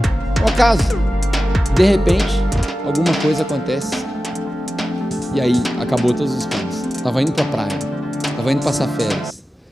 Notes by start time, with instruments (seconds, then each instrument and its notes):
Already playing: ambient pad A#3 C5 F5
0.04 analog synth bass G1, ambient pad G3 D4, kick, closed hi-hat, struck metal
0.25 analog synth bass G1
0.36 kick, closed hi-hat, struck metal
0.41 ambient pad A4
0.47 ambient pad A#4, snare, closed hi-hat
0.58 struck metal
0.79 analog synth bass G1, kick, snare, closed hi-hat
0.90 closed hi-hat, high tom
1.12 analog synth bass G1
1.23 closed hi-hat
1.33 snare, closed hi-hat
1.55 kick, struck metal
1.66 analog synth bass F1, closed hi-hat
1.76 kick, closed hi-hat, struck metal
1.98 analog synth bass G1
2.09 kick, closed hi-hat, high tom
2.20 snare, closed hi-hat
2.52 analog synth bass G1, kick, snare, closed hi-hat
2.56 kick, snare
2.59 kick, snare, closed hi-hat
2.68 snare
2.95 closed hi-hat
3.06 snare, closed hi-hat
3.13 snare
3.20 snare
3.38 closed hi-hat
3.49 ambient pad F3, harp F3, closed hi-hat
3.71 harp F3
3.81 harp A3, closed hi-hat
3.92 harp C4, snare, closed hi-hat
3.98 ambient pad G4
4.03 harp A3
4.14 harp A3
4.25 harp F3, snare, closed hi-hat
4.35 harp F3, closed hi-hat
4.46 harp F3
4.68 harp F3, closed hi-hat
4.79 harp A3, snare
4.89 harp C4
5.00 harp A3
5.11 harp A3, open hi-hat
5.22 harp F3, open hi-hat
5.33 harp F3
5.43 harp F3
5.54 open hi-hat
5.65 harp F3, snare, closed hi-hat
5.76 harp A3
5.87 harp C4
5.97 harp A3, snare, closed hi-hat
6.08 harp A3, closed hi-hat
6.19 harp F3
6.30 harp F3
6.40 harp F3, closed hi-hat
6.51 snare, closed hi-hat
6.54 snare
6.57 snare
6.59 harp F3, snare
6.73 harp A3
6.84 harp C4, closed hi-hat
6.91 ambient pad D3, harp F3, closed hi-hat
6.94 closed hi-hat
6.98 closed hi-hat
7.05 harp F3
7.16 harp D3
7.27 harp D3, closed hi-hat
7.38 harp D3, snare, closed hi-hat
7.44 ambient pad F4
7.59 harp D3
7.70 harp F3, snare, closed hi-hat
7.81 harp A3, closed hi-hat
7.87 ambient pad C5 E5
7.92 harp F3
8.02 harp F3
8.13 harp D3, closed hi-hat
8.20 snare, closed hi-hat
8.24 harp D3, closed hi-hat
8.27 closed hi-hat
8.35 harp D3
8.56 harp D3
8.62 open hi-hat
8.67 harp F3, open hi-hat
8.78 harp A3
8.89 harp F3
8.99 harp F3, open hi-hat
9.10 harp D3, snare, closed hi-hat
9.21 harp D3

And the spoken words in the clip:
É o um acaso. De repente, alguma coisa acontece. E aí acabou todos os planos. Estava indo para a praia. Estava indo passar férias.